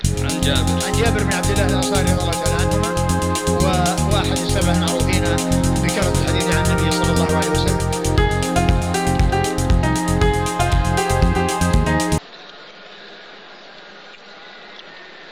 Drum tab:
HH |xxxxxxxxxxxxxxxx|xxxxxxxxxxxxxxxx|xxxxxxxxxxxxxxxx|xxxxxxxxxxxxxxxx|
BD |----------------|----------------|----------------|----------------|

HH |xxxxxxxxxxxxxxxx|xxxxxxxxxxxxxxxx|
BD |o---o---o---o---|o---o---o---o---|